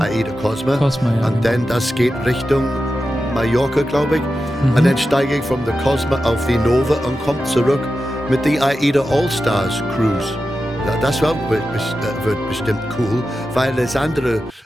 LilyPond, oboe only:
\new Staff \with { instrumentName = "Oboe" } { \time 3/4 \key c \major \tempo 4 = 102 e''2 c''4 | \key c \minor f''8 ees''4 d''8 c''4 | b'8 d''4 b'8 d''4 | g''8 f''4 ees''8 d''4 |
c''8 ees''4 c''8 r4 | \key g \dorian g''8 f''4 e''8 d''4 | a''8 g''4 f''8 c''4 | f''8 d''4 c''8 bes'4 | }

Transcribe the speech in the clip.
Aida Cosma. Cosma, ja, und genau. dann das geht Richtung Mallorca, glaube ich. Und dann steige ich von der Cosma auf die Nova und komme zurück mit der Aida All-Stars Cruise. Da- Das wird, äh, wird bestimmt cool, weil das andere